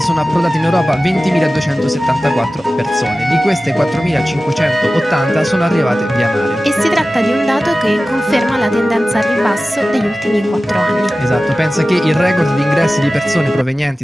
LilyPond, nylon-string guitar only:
\new Staff \with { instrumentName = "Nylon-string guitar" } { \time 7/8 \key ees \minor \tempo 4 = 139 r8 <bes ees' ges' bes'>8 r8 <bes ees' ges' bes'>8 r8 <bes ees' ges' bes'>8 <bes ees' ges' bes'>8 | r8 <ces' ees' aes' ces''>8 r8 <ces' ees' aes' ces''>8 r8 <ces' ees' aes' ces''>8 <ces' ees' aes' ces''>8 | r8 <bes ees' ges' bes'>8 r8 <bes ees' ges' bes'>8 r8 <bes ees' ges' bes'>8 <bes ees' ges' bes'>8 | \key gis \minor r8 <gis b dis' gis'>8 r8 <gis b dis' gis'>8 r8 <gis b dis' gis'>8 <gis b dis' gis'>8 |
r8 <gis cis' e' gis'>8 r8 <gis cis' e' gis'>8 r8 <gis cis' e' gis'>8 <gis cis' e' gis'>8 | r8 <gis b dis' gis'>8 r8 <gis b dis' gis'>8 r8 <gis b dis' gis'>8 <gis b dis' gis'>8 | r8 <gis cis' e' gis'>8 r8 <gis cis' e' gis'>8 r8 <gis cis' e' gis'>8 <gis cis' e' gis'>8 | r8 <gis b dis' gis'>8 r8 <gis b dis' gis'>8 r8 <gis b dis' gis'>8 <gis b dis' gis'>8 |
r8 <gis cis' e' gis'>8 r8 <gis cis' e' gis'>8 r8 <gis cis' e' gis'>8 <gis cis' e' gis'>8 | }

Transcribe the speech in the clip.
sono approdate in Europa 20.274 persone, di queste 4.580 sono arrivate via mare. E si tratta di un dato che conferma la tendenza al ribasso degli ultimi quattro anni. Esatto, pensa che il record di ingressi di persone provenienti